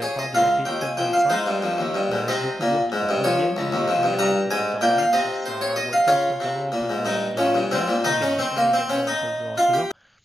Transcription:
Already playing: F2
0.02 G#4 C#5
0.19 D#5
0.35 C#2 F4 F5
0.65 D#2 G5
0.81 G#5
0.97 F2 G5
1.13 F5
1.30 G#2 D#4 C5
1.46 G2
1.62 F2
1.78 D#2
1.94 G2
2.12 G#2
2.28 C3 D#5
2.61 A#2
2.92 G#2
3.09 G2
3.24 F2 C#5
3.57 C#2
3.72 D#2
3.88 F2
4.03 G2
4.19 G2 A#5
4.51 G#2 G#5
4.81 A#2 G5
4.98 F5
5.13 C3 D#5
5.46 C5
5.61 C#5
5.76 D#5
5.93 F5
6.08 C#3 F4 C#5
6.40 C3
6.72 A#2
6.90 G#2
7.05 G2 D#4
7.37 F2 C#4
7.54 G2
7.71 G#2 C4
7.88 A#2
8.05 D#3 D#4 D#5
8.22 C#4
8.39 C4
8.57 A#3
8.73 C4
8.90 C#4
9.07 D#4
9.58 F4
9.73 G4

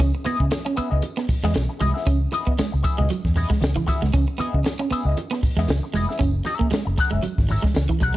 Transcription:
0.00 C#2 C#4, kick, closed hi-hat, tambourine
0.15 muted clean electric guitar stroke
0.24 B3 E4 G#4 D#5, muted fingered electric bass stroke, closed hi-hat, tambourine, muted conga
0.40 C#3, kick
0.51 muted clean electric guitar stroke, snare, closed hi-hat, tambourine, high conga
0.65 C#4, muted clean electric guitar stroke
0.76 B3 E4 G#4 E5, muted fingered electric bass stroke, closed hi-hat, tambourine
0.91 C#2 B3 E4 G#4 D#5
1.02 muted clean electric guitar stroke, closed hi-hat, tambourine, muted conga
1.17 B3, muted clean electric guitar stroke, snare
1.28 muted clean electric guitar stroke, muted fingered electric bass stroke, kick, open hi-hat, tambourine, low conga
1.43 E2 G#3 B3 E4 G#4 D#5, snare
1.53 B1, muted clean electric guitar stroke, snare, closed hi-hat, tambourine, high conga
1.69 muted clean electric guitar stroke
1.79 C2 G#3 B3 E4 G#4 D#5, closed hi-hat, tambourine, high conga
1.94 B3 E4 G#4 E5, snare
2.06 C#2 C#4, kick, closed hi-hat, tambourine, muted conga
2.32 B3 E4 G#4 D#5, muted clean electric guitar stroke, closed hi-hat, tambourine, muted conga
2.47 B3, muted fingered electric bass stroke, kick
2.58 G#3, muted clean electric guitar stroke, muted fingered electric bass stroke, snare, closed hi-hat, tambourine, high conga
2.72 C#2, muted clean electric guitar stroke
2.83 B3 E4 G#4 E5, muted clean electric guitar stroke, kick, closed hi-hat, tambourine
2.98 C#2 G#3 B3 E4 G#4 D#5, low conga
3.09 F#3, muted clean electric guitar stroke, closed hi-hat, tambourine, muted conga
3.25 E2, kick, snare
3.35 B3 E4 G#4 D#5, muted clean electric guitar stroke, open hi-hat, tambourine, muted conga, low conga
3.50 G#3, muted clean electric guitar stroke, kick, snare
3.61 C#2, muted clean electric guitar stroke, snare, closed hi-hat, tambourine, high conga
3.76 E3, muted clean electric guitar stroke, kick
3.87 B3 E4 G#4 E5, muted clean electric guitar stroke, kick, closed hi-hat, tambourine, high conga
4.02 C#2 G#3, muted clean electric guitar stroke, snare
4.14 C#2 C#4, kick, closed hi-hat, tambourine, muted conga
4.28 muted clean electric guitar stroke
4.38 B3 E4 G#4 D#5, muted fingered electric bass stroke, closed hi-hat, muted conga
4.54 C#3, kick
4.65 muted clean electric guitar stroke, snare, closed hi-hat, tambourine, high conga
4.79 C#4, muted clean electric guitar stroke
4.91 B3 E4 G#4 E5, muted fingered electric bass stroke, closed hi-hat, tambourine
5.05 C#2 B3 E4 G#4 D#5
5.17 muted clean electric guitar stroke, closed hi-hat, tambourine, muted conga
5.31 B3, muted clean electric guitar stroke, snare
5.43 muted clean electric guitar stroke, muted fingered electric bass stroke, kick, open hi-hat, tambourine, low conga
5.57 E2 G#3 B3 E4 G#4 D#5, snare
5.68 C#2, muted clean electric guitar stroke, snare, closed hi-hat, tambourine, high conga
5.83 muted clean electric guitar stroke
5.94 F1 G#3 B3 E4 G#4 D#5, closed hi-hat, tambourine, high conga
6.09 B3 E4 G#4 E5, snare
6.19 F#1 C#4, kick, closed hi-hat, tambourine, muted conga
6.44 C#4 G#4 A#4 E5, muted clean electric guitar stroke, closed hi-hat, tambourine, muted conga
6.59 A#3, muted fingered electric bass stroke, kick
6.71 G#3, muted fingered electric bass stroke, muted clean electric guitar stroke, snare, closed hi-hat, tambourine, high conga
6.85 F#1, muted clean electric guitar stroke
6.98 C#4 G#4 A#4 F#5, muted clean electric guitar stroke, kick, closed hi-hat, tambourine
7.11 F#1 G#3 C#4 G#4 A#4 E5
7.23 F#3, muted clean electric guitar stroke, closed hi-hat, tambourine, muted conga
7.38 G#1, kick, snare
7.49 C#4 G#4 A#4 E5, muted clean electric guitar stroke, open hi-hat, tambourine, muted conga, low conga
7.62 G#3, muted clean electric guitar stroke, kick, snare
7.74 C#2, muted clean electric guitar stroke, snare, closed hi-hat, tambourine, high conga
7.89 E3, muted clean electric guitar stroke, kick
8.00 B1 C#4 G#4 A#4 F#5, muted clean electric guitar stroke, kick, closed hi-hat, tambourine, high conga

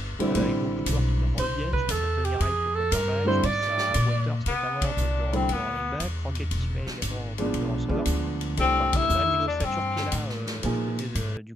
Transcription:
Already playing: G1
0.19 D3 G3 C4 E4, muted upright bass stroke, ride
0.35 A1 D3 G3 C4 E4, kick, ride
0.86 B1, kick, hi-hat pedal, ride
1.38 C2 C5, kick, ride
1.73 B4, kick
1.89 E2 A4, kick, hi-hat pedal, ride
2.25 G4, ride
2.40 F2 G#4, kick, ride
2.75 A4
2.92 G2 A#4, kick, hi-hat pedal, ride
3.25 D3 G3 C4 E4 C5
3.43 G#2 D5, kick, ride
3.61 snare
3.78 snare
3.94 A#2, kick, hi-hat pedal, ride
4.46 C3 B3, kick, ride
4.82 D4, kick, ride
4.97 C2, hi-hat pedal
5.32 D3 G3 C4 E4, ride
5.49 D2 B3, kick, ride
6.00 E2, kick, hi-hat pedal, ride
6.35 ride
6.51 E1, kick, ride
6.86 muted upright bass stroke, snare
7.02 G#1, kick, hi-hat pedal, ride
7.38 F3 G#3 B3 D4, ride
7.54 B1, kick, ride
7.89 F3 G#3 B3 D4, muted upright bass stroke, kick
8.05 D2, kick, hi-hat pedal, ride
8.41 ride
8.57 C2 E3 A3 C4 D4 G4, kick, ride
8.93 E4, kick, ride
9.09 E2, hi-hat pedal
9.47 D4
9.60 G2 C4, kick, ride
9.96 snare
10.12 A2, kick, hi-hat pedal, ride
10.29 snare
10.46 snare, ride
10.63 A#2 F3 A#3 D#4 G#4, kick, ride
10.99 ride
11.15 G#2, kick, hi-hat pedal, ride

